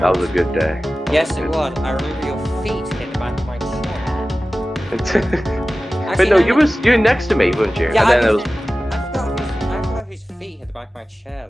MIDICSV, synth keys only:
0, 0, Header, 1, 2, 480
1, 0, Start_track
1, 0, Tempo, 461538
1, 631, Time_signature, 4, 2, 24, 8
1, 10402, End_track
2, 0, Start_track
2, 0, Title_t, "Synth keys"
2, 0, Program_c, 0, 88
2, 32, Note_on_c, 0, 56, 72
2, 32, Note_on_c, 0, 65, 66
2, 32, Note_on_c, 0, 68, 78
2, 33, Note_on_c, 0, 61, 63
2, 227, Note_off_c, 0, 56, 0
2, 227, Note_off_c, 0, 61, 0
2, 227, Note_off_c, 0, 65, 0
2, 227, Note_off_c, 0, 68, 0
2, 392, Note_on_c, 0, 56, 79
2, 392, Note_on_c, 0, 68, 92
2, 393, Note_on_c, 0, 61, 77
2, 393, Note_on_c, 0, 65, 75
2, 586, Note_off_c, 0, 56, 0
2, 586, Note_off_c, 0, 68, 0
2, 587, Note_off_c, 0, 61, 0
2, 587, Note_off_c, 0, 65, 0
2, 873, Note_on_c, 0, 56, 80
2, 873, Note_on_c, 0, 65, 71
2, 874, Note_on_c, 0, 61, 75
2, 874, Note_on_c, 0, 68, 89
2, 1067, Note_off_c, 0, 56, 0
2, 1067, Note_off_c, 0, 61, 0
2, 1067, Note_off_c, 0, 65, 0
2, 1068, Note_off_c, 0, 68, 0
2, 1353, Note_on_c, 0, 61, 76
2, 1353, Note_on_c, 0, 65, 74
2, 1353, Note_on_c, 0, 68, 92
2, 1354, Note_on_c, 0, 56, 82
2, 1547, Note_off_c, 0, 61, 0
2, 1547, Note_off_c, 0, 65, 0
2, 1547, Note_off_c, 0, 68, 0
2, 1548, Note_off_c, 0, 56, 0
2, 1832, Note_on_c, 0, 56, 80
2, 1832, Note_on_c, 0, 61, 75
2, 1832, Note_on_c, 0, 68, 90
2, 1833, Note_on_c, 0, 65, 75
2, 1929, Note_off_c, 0, 56, 0
2, 1929, Note_off_c, 0, 61, 0
2, 1929, Note_off_c, 0, 68, 0
2, 1930, Note_off_c, 0, 65, 0
2, 1951, Note_on_c, 0, 65, 66
2, 1952, Note_on_c, 0, 56, 73
2, 1952, Note_on_c, 0, 61, 66
2, 1952, Note_on_c, 0, 68, 79
2, 2146, Note_off_c, 0, 61, 0
2, 2146, Note_off_c, 0, 65, 0
2, 2147, Note_off_c, 0, 56, 0
2, 2147, Note_off_c, 0, 68, 0
2, 2311, Note_on_c, 0, 57, 84
2, 2312, Note_on_c, 0, 61, 81
2, 2312, Note_on_c, 0, 66, 79
2, 2312, Note_on_c, 0, 69, 96
2, 2701, Note_off_c, 0, 57, 0
2, 2702, Note_off_c, 0, 61, 0
2, 2702, Note_off_c, 0, 66, 0
2, 2702, Note_off_c, 0, 69, 0
2, 2795, Note_on_c, 0, 57, 78
2, 2795, Note_on_c, 0, 61, 74
2, 2795, Note_on_c, 0, 66, 74
2, 2795, Note_on_c, 0, 69, 91
2, 2988, Note_off_c, 0, 57, 0
2, 2988, Note_off_c, 0, 61, 0
2, 2988, Note_off_c, 0, 66, 0
2, 2988, Note_off_c, 0, 69, 0
2, 3273, Note_on_c, 0, 61, 77
2, 3273, Note_on_c, 0, 66, 77
2, 3273, Note_on_c, 0, 69, 90
2, 3274, Note_on_c, 0, 57, 81
2, 3467, Note_off_c, 0, 57, 0
2, 3467, Note_off_c, 0, 61, 0
2, 3467, Note_off_c, 0, 66, 0
2, 3467, Note_off_c, 0, 69, 0
2, 3752, Note_on_c, 0, 66, 71
2, 3753, Note_on_c, 0, 57, 83
2, 3753, Note_on_c, 0, 61, 74
2, 3753, Note_on_c, 0, 69, 87
2, 3849, Note_off_c, 0, 57, 0
2, 3849, Note_off_c, 0, 61, 0
2, 3849, Note_off_c, 0, 66, 0
2, 3849, Note_off_c, 0, 69, 0
2, 3871, Note_on_c, 0, 61, 66
2, 3871, Note_on_c, 0, 66, 67
2, 3871, Note_on_c, 0, 69, 81
2, 3872, Note_on_c, 0, 57, 74
2, 4066, Note_off_c, 0, 57, 0
2, 4066, Note_off_c, 0, 61, 0
2, 4066, Note_off_c, 0, 66, 0
2, 4066, Note_off_c, 0, 69, 0
2, 4231, Note_on_c, 0, 57, 80
2, 4231, Note_on_c, 0, 61, 77
2, 4231, Note_on_c, 0, 66, 73
2, 4231, Note_on_c, 0, 69, 92
2, 4426, Note_off_c, 0, 57, 0
2, 4426, Note_off_c, 0, 61, 0
2, 4426, Note_off_c, 0, 66, 0
2, 4426, Note_off_c, 0, 69, 0
2, 4710, Note_on_c, 0, 57, 80
2, 4710, Note_on_c, 0, 61, 70
2, 4710, Note_on_c, 0, 66, 73
2, 4710, Note_on_c, 0, 69, 86
2, 4905, Note_off_c, 0, 57, 0
2, 4906, Note_off_c, 0, 61, 0
2, 4906, Note_off_c, 0, 66, 0
2, 4906, Note_off_c, 0, 69, 0
2, 5190, Note_on_c, 0, 61, 72
2, 5190, Note_on_c, 0, 66, 77
2, 5191, Note_on_c, 0, 57, 81
2, 5191, Note_on_c, 0, 69, 91
2, 5386, Note_off_c, 0, 57, 0
2, 5386, Note_off_c, 0, 61, 0
2, 5386, Note_off_c, 0, 66, 0
2, 5386, Note_off_c, 0, 69, 0
2, 5670, Note_on_c, 0, 61, 74
2, 5671, Note_on_c, 0, 57, 80
2, 5671, Note_on_c, 0, 66, 72
2, 5672, Note_on_c, 0, 69, 88
2, 5768, Note_off_c, 0, 61, 0
2, 5769, Note_off_c, 0, 57, 0
2, 5769, Note_off_c, 0, 66, 0
2, 5769, Note_off_c, 0, 69, 0
2, 5789, Note_on_c, 0, 57, 71
2, 5790, Note_on_c, 0, 61, 65
2, 5790, Note_on_c, 0, 66, 67
2, 5790, Note_on_c, 0, 69, 79
2, 5985, Note_off_c, 0, 57, 0
2, 5985, Note_off_c, 0, 66, 0
2, 5986, Note_off_c, 0, 61, 0
2, 5986, Note_off_c, 0, 69, 0
2, 6150, Note_on_c, 0, 57, 80
2, 6150, Note_on_c, 0, 69, 90
2, 6151, Note_on_c, 0, 61, 74
2, 6151, Note_on_c, 0, 66, 74
2, 6345, Note_off_c, 0, 69, 0
2, 6346, Note_off_c, 0, 57, 0
2, 6346, Note_off_c, 0, 61, 0
2, 6346, Note_off_c, 0, 66, 0
2, 6630, Note_on_c, 0, 56, 80
2, 6630, Note_on_c, 0, 65, 73
2, 6630, Note_on_c, 0, 68, 84
2, 6631, Note_on_c, 0, 61, 71
2, 6826, Note_off_c, 0, 56, 0
2, 6826, Note_off_c, 0, 61, 0
2, 6826, Note_off_c, 0, 65, 0
2, 6826, Note_off_c, 0, 68, 0
2, 7110, Note_on_c, 0, 56, 82
2, 7110, Note_on_c, 0, 61, 74
2, 7110, Note_on_c, 0, 65, 76
2, 7111, Note_on_c, 0, 68, 92
2, 7305, Note_off_c, 0, 61, 0
2, 7306, Note_off_c, 0, 56, 0
2, 7306, Note_off_c, 0, 65, 0
2, 7306, Note_off_c, 0, 68, 0
2, 7591, Note_on_c, 0, 61, 72
2, 7591, Note_on_c, 0, 68, 88
2, 7592, Note_on_c, 0, 56, 79
2, 7592, Note_on_c, 0, 65, 75
2, 7689, Note_off_c, 0, 56, 0
2, 7689, Note_off_c, 0, 61, 0
2, 7689, Note_off_c, 0, 65, 0
2, 7689, Note_off_c, 0, 68, 0
2, 7713, Note_on_c, 0, 56, 72
2, 7714, Note_on_c, 0, 61, 66
2, 7714, Note_on_c, 0, 65, 64
2, 7714, Note_on_c, 0, 68, 81
2, 7907, Note_off_c, 0, 56, 0
2, 7908, Note_off_c, 0, 61, 0
2, 7908, Note_off_c, 0, 65, 0
2, 7908, Note_off_c, 0, 68, 0
2, 8073, Note_on_c, 0, 56, 84
2, 8073, Note_on_c, 0, 61, 74
2, 8073, Note_on_c, 0, 65, 76
2, 8073, Note_on_c, 0, 68, 90
2, 8267, Note_off_c, 0, 56, 0
2, 8267, Note_off_c, 0, 61, 0
2, 8267, Note_off_c, 0, 65, 0
2, 8267, Note_off_c, 0, 68, 0
2, 8553, Note_on_c, 0, 56, 83
2, 8553, Note_on_c, 0, 61, 72
2, 8553, Note_on_c, 0, 65, 74
2, 8553, Note_on_c, 0, 68, 88
2, 8747, Note_off_c, 0, 56, 0
2, 8747, Note_off_c, 0, 61, 0
2, 8747, Note_off_c, 0, 65, 0
2, 8747, Note_off_c, 0, 68, 0
2, 9032, Note_on_c, 0, 61, 77
2, 9032, Note_on_c, 0, 65, 74
2, 9032, Note_on_c, 0, 68, 93
2, 9032, Note_on_c, 0, 80, 71
2, 9033, Note_on_c, 0, 56, 84
2, 9226, Note_off_c, 0, 61, 0
2, 9226, Note_off_c, 0, 68, 0
2, 9227, Note_off_c, 0, 56, 0
2, 9227, Note_off_c, 0, 65, 0
2, 9255, Note_off_c, 0, 80, 0
2, 9273, Note_on_c, 0, 77, 72
2, 9513, Note_on_c, 0, 65, 77
2, 9513, Note_on_c, 0, 71, 90
2, 9514, Note_on_c, 0, 56, 82
2, 9514, Note_on_c, 0, 61, 74
2, 9610, Note_off_c, 0, 56, 0
2, 9610, Note_off_c, 0, 61, 0
2, 9610, Note_off_c, 0, 65, 0
2, 9610, Note_off_c, 0, 71, 0
2, 9633, Note_on_c, 0, 56, 73
2, 9633, Note_on_c, 0, 68, 81
2, 9634, Note_on_c, 0, 61, 67
2, 9634, Note_on_c, 0, 65, 66
2, 9718, Note_off_c, 0, 77, 0
2, 9754, Note_on_c, 0, 78, 72
2, 9827, Note_off_c, 0, 56, 0
2, 9827, Note_off_c, 0, 61, 0
2, 9827, Note_off_c, 0, 65, 0
2, 9827, Note_off_c, 0, 68, 0
2, 9991, Note_on_c, 0, 57, 88
2, 9991, Note_on_c, 0, 61, 83
2, 9991, Note_on_c, 0, 66, 79
2, 9991, Note_on_c, 0, 69, 96
2, 10199, Note_off_c, 0, 78, 0
2, 10381, Note_off_c, 0, 57, 0
2, 10381, Note_off_c, 0, 61, 0
2, 10381, Note_off_c, 0, 66, 0
2, 10381, Note_off_c, 0, 69, 0
2, 10402, End_track
0, 0, End_of_file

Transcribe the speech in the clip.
that was a good day. That yes, a it was. I remember your feet hit the back of my chair. Actually, but no, you was you were next to me, weren't you? Yeah, and then I, it was, was I forgot whose I forgot whose feet hit the back of my chair.